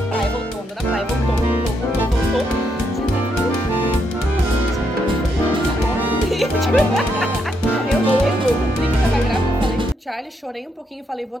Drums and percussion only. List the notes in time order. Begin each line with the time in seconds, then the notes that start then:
0.22 kick, crash, ride
0.51 kick, hi-hat pedal, ride
0.69 ride
0.80 kick, ride
1.09 kick, hi-hat pedal, ride
1.37 kick, ride
1.66 kick, hi-hat pedal, ride
1.94 kick, ride
2.12 kick, crash
2.22 hi-hat pedal
2.40 ride
2.51 kick, ride
2.79 kick, hi-hat pedal, ride
3.08 kick, ride
3.37 kick, hi-hat pedal, ride
3.54 ride
3.65 kick
3.93 kick, hi-hat pedal, ride
4.11 ride
4.21 kick, ride
4.39 kick, crash
4.50 hi-hat pedal
4.68 ride
4.97 high tom
5.08 snare, hi-hat pedal
5.25 kick, crash
5.36 kick
5.53 snare
5.64 kick, snare, hi-hat pedal, ride
5.82 kick, ride
5.93 kick
6.21 kick, hi-hat pedal, ride
6.39 ride
6.50 kick, ride
6.78 kick, hi-hat pedal, ride
6.96 ride
7.06 kick, ride
7.34 kick, hi-hat pedal, ride
7.52 ride
7.63 kick, ride
7.91 kick, hi-hat pedal, ride
8.02 snare
8.09 snare, ride
8.20 kick, ride
8.30 snare
8.39 snare
8.48 kick, hi-hat pedal, ride
8.76 kick, ride
8.93 kick, crash
9.04 hi-hat pedal
9.21 ride
9.32 snare
9.61 snare, hi-hat pedal
9.78 snare
9.88 kick, crash